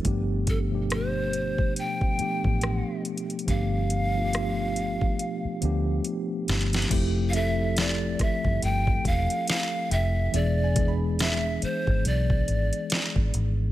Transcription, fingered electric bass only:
X:1
M:4/4
L:1/16
Q:"Swing 16ths" 1/4=70
K:Gmix
V:1 name="Fingered electric bass" clef=bass
G,,,6- G,,, z4 A,,,2 z3 | G,,,6- G,,, z3 D,,2 z2 G,,,2 | F,,,6 z G,,, G,,,2 E,,, z3 F,,,2 | E,,,6 z ^G,,, B,,,2 G,,, z2 G,,, G,,,2 |]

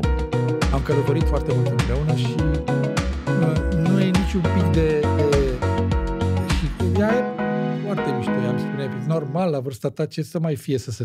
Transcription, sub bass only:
X:1
M:4/4
L:1/16
Q:1/4=102
K:B
V:1 name="Sub bass" clef=bass
B,,,2 B,,2 B,,,2 B,, B,, B,,,2 B,,2 B,,,2 B,,2 | C,,2 C,2 C,,2 C, C, C,,2 C,2 C,,2 F,,2- | F,,2 F,,2 F,,,2 F,, F,, F,,,2 F,,2 F,,,2 F,,2 | z16 |]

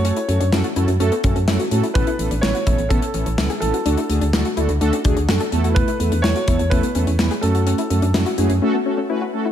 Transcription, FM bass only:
X:1
M:4/4
L:1/16
Q:1/4=126
K:F#m
V:1 name="FM bass" clef=bass
F,, z F,, F,, F,, z F,, F,, F,, z F,, F,, F,, z A,, z | A,,, z A,,, A,,, A,,, z A,,, A,,, A,,, z A,,, A,,, C,, z A,,, z | D,, z D,, D,, D,, z D,, D,, D,, z D,, D,, F,, z E,,2- | E,, z E,, E,, E,, z E,, E,, E,, z E,, E,, E,, z F,,2- |
F,, z F,, F,, F,, z F,, F,, z8 |]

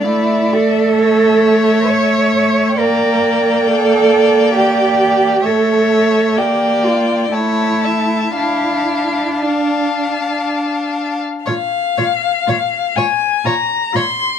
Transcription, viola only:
X:1
M:3/4
L:1/8
Q:1/4=62
K:Dm
V:1 name="Viola"
A,6 | B,6 | A,2 B,2 A,2 | D6 |
[K:Bbm] F F F F F F |]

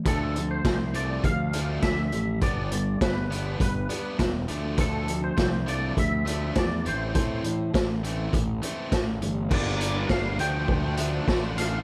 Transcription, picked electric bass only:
X:1
M:4/4
L:1/8
Q:1/4=102
K:Ddor
V:1 name="Picked electric bass" clef=bass
D,,2 C,,2 D,,2 D,, A,,, | G,,,2 G,,,2 G,,, z E,,, D,,- | D,,2 C,,2 D,,2 E,, A,,, | A,,2 A,,,2 A,,, z A,,, G,,, |
[K:Gdor] G,,,2 G,,, D,,3 A,,,2 |]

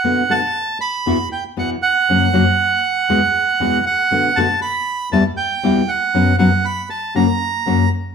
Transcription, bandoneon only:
X:1
M:4/4
L:1/8
Q:1/4=118
K:Bm
V:1 name="Bandoneon"
f a2 b2 g f f- | f6- f f- | f a b2 a g2 f- | f f b a ^a3 z |]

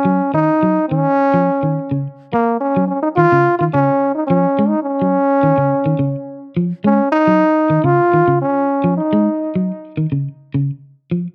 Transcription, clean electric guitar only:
X:1
M:4/4
L:1/16
Q:1/4=106
K:Ebm
V:1 name="Clean electric guitar" clef=bass
G,2 E,2 G,2 E,2 z F,2 E,2 D,2 z | z3 G,2 z E, D,2 E, D,2 z2 F,2 | A,2 z G,2 z E, D,2 E, D,2 z2 F,2 | A,2 z G,2 z E, D,2 E, D,2 z2 F,2 |
A,2 z G,2 z E, D,2 z D,2 z2 F,2 |]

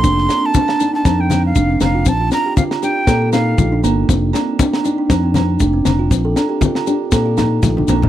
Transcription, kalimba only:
X:1
M:4/4
L:1/16
Q:"Swing 16ths" 1/4=119
K:Fmix
V:1 name="Kalimba"
D2 C2 D2 E D2 C2 z D C2 F- | F F2 G F2 G2 A F E2 F D B,2 | D2 C2 D2 E D2 C2 z D C2 F- | F A2 G F2 G2 A F E2 F D B,2 |]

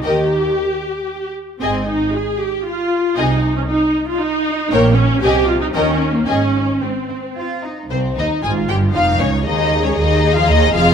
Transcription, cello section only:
X:1
M:3/4
L:1/16
Q:1/4=115
K:Ab
V:1 name="Cello section" clef=bass
E,4 z8 | A,,4 z8 | C,4 z8 | B,,4 C,4 E,4 |
A,,4 A,2 C2 F2 E2 | C,,2 E,,2 A,,2 G,,2 F,,2 D,,2 | E,,3 D,, E,,3 F,, E,,2 F,,2 |]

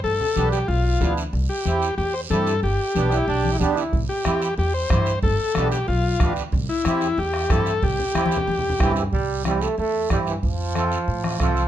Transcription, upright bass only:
X:1
M:4/4
L:1/8
Q:1/4=185
K:C
V:1 name="Upright bass" clef=bass
G,,, z B,,,2 B,,,2 D,,2 | C,, z E,,2 E,,2 G,,2 | G,,, z B,,,2 B,,,2 D,,2 | C,, z E,,2 E,,2 G,,2 |
G,,, z B,,,2 B,,,2 D,,2 | C,, z E,,2 E,,2 G,,2 | C,, z E,,2 E,,2 G,,2 | C,,4 E,,2 G,,2 |
F,,4 A,,2 C,,2 |]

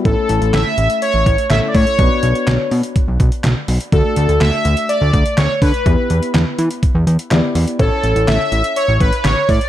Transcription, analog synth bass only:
X:1
M:4/4
L:1/16
Q:1/4=124
K:Amix
V:1 name="Analog synth bass" clef=bass
A,,, z A,,, A,,, A,,, z A,,, z2 A,,, A,,, z A,,, z A,, z | B,,, z B,,, z B,,, z B,, z2 B,,, B,,, z B,,, z B,,, z | D,, z D,, D,, D,, z D,, z2 D,, D,, z D,, z D, z | E,, z E,, z E,, z E, z2 E,, E,, z E,, z E,, z |
A,,, z A,,, A,,, A,,, z A,,, z2 A,,, A,,, z A,,, z A,, z |]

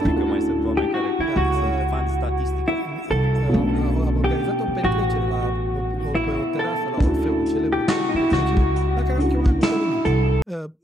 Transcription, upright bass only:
X:1
M:4/4
L:1/16
Q:"Swing 16ths" 1/4=69
K:D
V:1 name="Upright bass" clef=bass
D,,4 z2 C,,6 z2 =C,,2 | B,,,4 z2 A,,,6- A,,, z3 | D,,4 z2 C,,6 z2 =C,,2 |]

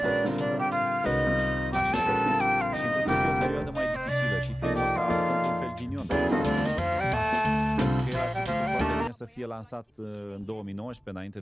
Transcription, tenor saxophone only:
X:1
M:3/4
L:1/8
Q:"Swing" 1/4=178
K:Fmix
V:1 name="Tenor saxophone"
D z D G F2 | E4 G A- | A2 G F E2 | G2 z2 E C |
D2 z E G F- | F4 z2 | [K:Eblyd] D, E, D, E, F, G, | A,4 z2 |
F, G, F, G, A, B, |]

